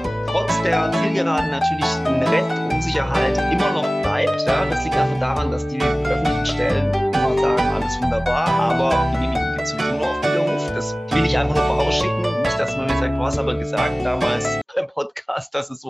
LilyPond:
<<
  \new Staff \with { instrumentName = "Mandolin" } { \time 3/4 \key g \major \tempo 4 = 136 b'8 d''8 e''8 fis''8 e''8 r8 | a''8 g''8 fis''8 ees''8 e''8 fis''8 | g''8 b'8 d''8 g''8 fis''8 e''8 | d''8 ees''8 e''8 g''4~ g''16 r16 |
r4. f''8 fis''8 e''8 | d''8 g'8 r8 bes''8 b''8 a''8 | g''8 fis''8 d''8 fis''8 g''8 e''8 | fis''8 e''8 d''8 c''8 d''8 b'8~ |
b'2 r8 d''8 | cis''8 d''8 e''8 e''4. | r2 d''8 e''8 | }
  \new Staff \with { instrumentName = "Resonator guitar played with a steel bar" } { \time 3/4 \key g \major b'8 d''8 e''8 fis''8 e''8 r8 | a''8 g''8 fis''8 ees''8 e''8 fis''8 | g''8 b'8 d''8 g''8 fis''8 e''8 | d''8 ees''8 e''8 g''4~ g''16 r16 |
r2. | r2. | r2. | r2. |
r2. | r2. | r2. | }
  \new Staff \with { instrumentName = "Mandolin" } { \time 3/4 \key g \major r4 <a e' cis'' a''>8 r8 <a e' cis'' a''>8 r8 | r4 <a e' cis'' a''>8 r8 <a e' cis'' a''>8 r8 | r4 <b g' d'' g''>8 r8 <b g' d'' g''>8 r8 | r4 <b g' d'' g''>8 r8 <b g' d'' g''>8 r8 |
r4 <a fis' d'' fis''>8 r8 <a fis' d'' fis''>8 r8 | r4 <b g' d'' g''>8 r8 <b g' d'' g''>8 r8 | r4 <b e' b' g''>8 r8 <b e' b' g''>8 r8 | r4 <a fis' d'' fis''>8 r8 <a fis' d'' fis''>8 r8 |
r4 <a fis' d'' fis''>8 r8 <a fis' d'' fis''>8 r8 | r4 <a e' cis'' a''>8 r8 <a e' cis'' a''>8 r8 | r4 <c' fis' d'' a''>8 r8 <c' fis' d'' a''>8 r8 | }
  \new Staff \with { instrumentName = "Steel-string acoustic guitar" } { \time 3/4 \key g \major << { r4 <e a cis' e'>4 <e a cis' e'>8 <cis' e'>8 | r4 <e a cis' e'>8 <cis' e'>8 <e a cis' e'>4 | r4 <d g b g'>4 <d g b g'>4 | r4 <d g b g'>8 <b g'>8 <d g b g'>8 <b g'>8 |
r4 <d a d' fis'>4 <d a d' fis'>4 | r4 <d g b g'>4 <d g b g'>8 <b g'>8 | r4 <e g b e'>8 <b e'>8 <e g b e'>4 | r4 <d a d' fis'>8 <d' fis'>8 <d a d' fis'>4 |
r4 <d a d' fis'>4 <d a d' fis'>4 | r2. | r4 <d a c' fis'>8 <c' fis'>8 <d a c' fis'>4 | } \\ { a,2 r4 | e,2 r4 | b,2 r4 | d2 r4 |
d2 r4 | g,2 r4 | e,2 r4 | d2 r4 |
a,2 r4 | a,4 b,4 cis4 | d2 r4 | } >> }
  \new Staff \with { instrumentName = "Upright bass" } { \clef bass \time 3/4 \key g \major a,,2. | e,2. | b,,2. | g,4 b,,4 c,4 |
d,4 b,,4 a,,4 | g,,4 g,,4 fis,,4 | e,,4 b,,4 c,4 | d,2. |
a,,4 c,4 b,,4 | a,,4 b,,4 cis,4 | d,4 b,,4 a,,4 | }
>>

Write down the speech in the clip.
trotz der Zielgeraden natürlich ein Rest Unsicherheit immer noch bleibt. Ja, das liegt einfach daran, dass die öffentlichen Stellen immer sagen, alles wunderbar, aber Genehmigung gibt sowieso nur auf Widerruf. Das will ich einfach nur vorausschicken. Nicht, dass man mir sagt, du hast aber gesagt damals beim Podcast, dass es so